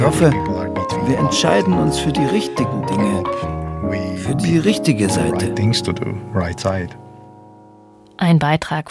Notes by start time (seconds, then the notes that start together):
0.05 D#2 D#3 G#4 G#5
0.32 A#4 A#5
0.48 G#3 C#4 D#4
0.76 C5 C6
0.90 A#1 A#4 A#5
1.18 C5 C6
1.30 G#3 C#4 D#4
1.45 A#4 A#5
1.72 C#2 F3 G#4 G#5
2.15 C4 C#4 F4 G#4 G#5
2.56 G#1 C3 C5 C6
2.83 A#4 A#5
2.98 C4 C#4 F4 C5 C6
3.25 C#5 C#6
3.42 D#2
3.83 G#3 C#4 D#4
4.26 A#1
4.67 G#3 C#4 D#4
5.04 G#2 F#3
5.10 A#3 C4 G#5
5.17 F4